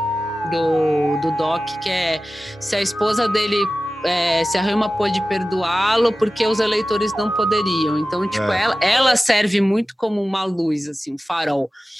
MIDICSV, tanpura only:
0, 0, Header, 1, 2, 480
1, 0, Start_track
1, 0, Tempo, 500000
1, 8793, End_track
2, 0, Start_track
2, 0, Title_t, "Tanpura"
2, 0, Program_c, 0, 104
2, 0, Note_on_c, 0, 37, 57
2, 0, Note_on_c, 0, 44, 61
2, 0, Note_on_c, 0, 49, 59
2, 587, Note_off_c, 0, 49, 0
2, 587, Note_on_c, 0, 49, 61
2, 1176, Note_off_c, 0, 49, 0
2, 1176, Note_on_c, 0, 49, 59
2, 1759, Note_off_c, 0, 37, 0
2, 1762, Note_on_c, 0, 37, 59
2, 2352, Note_off_c, 0, 44, 0
2, 2356, Note_on_c, 0, 44, 48
2, 2944, Note_off_c, 0, 49, 0
2, 2944, Note_on_c, 0, 49, 56
2, 3549, Note_off_c, 0, 49, 0
2, 3549, Note_on_c, 0, 49, 57
2, 4125, Note_off_c, 0, 37, 0
2, 4129, Note_on_c, 0, 37, 61
2, 4726, Note_off_c, 0, 44, 0
2, 4730, Note_on_c, 0, 44, 53
2, 5359, Note_off_c, 0, 49, 0
2, 5359, Note_on_c, 0, 49, 63
2, 5933, Note_off_c, 0, 49, 0
2, 5933, Note_on_c, 0, 49, 59
2, 6528, Note_off_c, 0, 37, 0
2, 6532, Note_on_c, 0, 37, 60
2, 7124, Note_off_c, 0, 44, 0
2, 7128, Note_on_c, 0, 44, 54
2, 7735, Note_off_c, 0, 49, 0
2, 7735, Note_on_c, 0, 49, 59
2, 8321, Note_off_c, 0, 49, 0
2, 8321, Note_on_c, 0, 49, 64
2, 8793, Note_off_c, 0, 37, 0
2, 8793, Note_off_c, 0, 44, 0
2, 8793, Note_off_c, 0, 49, 0
2, 8793, End_track
0, 0, End_of_file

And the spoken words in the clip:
do, do Doc, que é se a esposa dele é, se a Roma pôde perdoá-lo porque os eleitores não poderiam. Então, tipo, é. ela, ela serve muito como uma luz, assim, um farol.